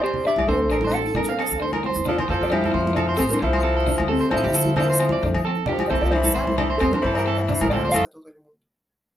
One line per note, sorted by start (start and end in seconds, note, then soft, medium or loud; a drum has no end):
0.00 0.11 C3 medium
0.00 0.17 C4 medium
0.00 0.24 G4 medium
0.00 0.23 D5 medium
0.04 0.25 C5 medium
0.14 low conga medium
0.25 0.38 D4 medium
0.25 0.47 G4 medium
0.25 0.38 D5 medium
0.25 0.47 E5 medium
0.36 0.46 C2 medium
0.36 0.48 D5 medium
0.36 high conga medium
0.36 low agogo medium
0.48 0.70 D2 medium
0.48 0.62 C4 medium
0.48 1.80 D4 medium
0.48 1.80 A4 medium
0.48 0.70 C5 medium
0.70 1.07 A1 medium
0.70 0.83 D4 medium
0.70 0.83 A#4 medium
0.70 low agogo medium
0.81 0.93 C5 medium
0.81 high conga medium
0.92 1.05 C4 medium
0.92 1.15 A4 medium
1.15 1.44 C3 medium
1.15 1.28 D4 medium
1.15 1.28 A#4 medium
1.15 high conga medium
1.15 low conga medium
1.15 low agogo medium
1.29 1.38 F5 medium
1.39 1.52 C4 medium
1.39 1.61 A4 medium
1.39 low agogo medium
1.51 1.88 D2 medium
1.60 1.73 D4 medium
1.60 1.73 C5 medium
1.73 1.83 A#4 medium
1.73 high conga soft
1.73 low agogo medium
1.83 1.97 C4 medium
1.83 2.06 C5 medium
1.83 high conga soft
1.96 2.14 E2 medium
1.96 high conga medium
2.05 2.18 F3 medium
2.05 2.19 D4 medium
2.05 2.19 A4 medium
2.05 2.15 D5 medium
2.05 low conga medium
2.11 2.16 F4 medium
2.18 2.29 C5 medium
2.18 low conga medium
2.18 low agogo medium
2.28 2.39 F2 medium
2.28 2.40 F3 medium
2.28 2.41 F4 medium
2.28 2.51 A4 medium
2.28 2.42 C5 medium
2.28 muted clean electric guitar stroke medium
2.40 2.68 F2 medium
2.40 2.50 F3 medium
2.40 2.52 F4 medium
2.40 2.52 D5 medium
2.50 3.16 F3 medium
2.50 2.64 D4 medium
2.50 3.16 E4 medium
2.50 2.64 G4 medium
2.50 3.17 C5 medium
2.50 high conga medium
2.50 low agogo medium
2.64 2.74 A4 medium
2.64 high conga medium
2.72 3.11 F2 medium
2.72 2.86 C4 medium
2.72 2.95 C5 medium
2.87 high conga medium
2.93 3.07 D4 medium
2.93 3.08 A4 medium
2.93 low conga medium
2.93 low agogo medium
3.09 3.19 C5 medium
3.17 3.29 A2 medium
3.17 3.24 C3 medium
3.17 3.31 C4 medium
3.17 3.24 C4 medium
3.17 3.22 A4 medium
3.17 3.31 C5 medium
3.17 low agogo medium
3.30 3.43 D3 medium
3.30 3.42 D4 medium
3.30 3.41 A#4 medium
3.30 3.42 C5 medium
3.30 high conga medium
3.39 3.89 C2 medium
3.39 4.09 F3 medium
3.39 3.54 A4 medium
3.39 4.08 C5 medium
3.39 muted clean electric guitar stroke medium
3.43 4.06 E4 medium
3.53 3.63 C5 medium
3.53 low agogo medium
3.63 3.76 A4 medium
3.63 muted clean electric guitar stroke medium
3.77 3.98 A4 medium
3.86 4.00 D4 medium
3.86 low conga medium
3.98 4.18 D2 medium
3.98 muted clean electric guitar stroke medium
3.98 high conga medium
3.98 low agogo medium
4.08 4.30 C3 medium
4.08 4.22 C4 medium
4.08 4.32 C4 medium
4.08 4.20 A4 medium
4.08 4.30 A4 medium
4.21 4.31 C5 medium
4.30 4.42 A2 medium
4.30 4.74 F3 medium
4.30 4.45 D4 medium
4.30 4.75 E4 medium
4.30 4.43 A4 medium
4.30 4.75 C5 medium
4.30 high conga medium
4.30 low agogo medium
4.44 5.09 D3 medium
4.44 4.54 G4 medium
4.44 high conga medium
4.54 4.68 C4 medium
4.54 4.75 A4 medium
4.65 high conga medium
4.76 5.41 F3 medium
4.76 4.91 D4 medium
4.76 5.42 E4 medium
4.76 4.88 A4 medium
4.76 5.41 C5 medium
4.76 low conga medium
4.76 low agogo medium
4.90 5.11 C5 medium
5.00 5.14 C4 medium
5.00 low agogo medium
5.09 5.22 D5 medium
5.09 high conga medium
5.23 5.33 F2 medium
5.23 5.36 D4 medium
5.34 5.53 F3 medium
5.34 low agogo medium
5.45 5.60 C4 medium
5.45 5.66 A4 medium
5.66 5.90 F3 medium
5.66 5.81 D4 medium
5.66 5.89 F4 medium
5.66 5.90 G4 medium
5.66 5.90 D5 medium
5.66 low conga medium
5.79 high conga medium
5.79 low agogo medium
5.90 6.00 C2 medium
5.90 6.02 E3 medium
5.90 6.04 C4 medium
5.90 6.01 E4 medium
5.90 6.12 A4 medium
5.90 6.01 C5 medium
6.01 6.29 C2 medium
6.01 6.13 F4 medium
6.01 6.12 D5 medium
6.05 6.14 F3 medium
6.11 6.78 E3 medium
6.11 6.26 D4 medium
6.11 6.77 E4 medium
6.11 6.78 C5 medium
6.11 high conga medium
6.11 low agogo medium
6.24 6.34 A4 medium
6.24 high conga medium
6.35 6.73 C2 medium
6.35 6.49 C4 medium
6.35 6.57 C5 medium
6.47 high conga medium
6.58 6.71 D4 medium
6.58 6.70 A4 medium
6.58 low conga medium
6.58 low agogo medium
6.70 6.80 C5 medium
6.78 6.91 E2 medium
6.78 6.93 C3 medium
6.78 6.94 C4 medium
6.78 6.92 C4 medium
6.78 6.93 A4 medium
6.78 low agogo medium
6.82 6.93 C5 medium
6.92 7.01 D3 medium
6.92 7.04 D4 medium
6.92 7.03 A#4 medium
6.92 7.04 C5 medium
6.92 high conga medium
7.01 7.51 G2 medium
7.01 7.66 E3 medium
7.01 7.73 C5 medium
7.06 7.68 E4 medium
7.06 7.16 A4 medium
7.15 7.27 A#4 medium
7.15 low agogo medium
7.26 7.39 C4 medium
7.26 7.38 A4 medium
7.39 muted clean electric guitar stroke medium
7.49 7.62 D4 medium
7.49 low conga medium
7.61 7.69 A1 medium
7.61 7.72 A#4 medium
7.61 high conga medium
7.61 low agogo medium
7.70 7.90 D2 loud
7.70 7.92 F3 medium
7.70 7.85 C4 medium
7.70 7.93 F4 medium
7.70 7.84 A4 medium
7.70 7.91 D5 loud
7.85 7.94 C5 medium
7.92 8.04 F2 medium
7.92 8.05 A3 medium
7.92 8.05 A4 medium
7.92 8.05 F5 loud
7.92 muted clean electric guitar stroke medium
7.92 high conga medium
7.92 low agogo medium
7.96 8.05 A4 medium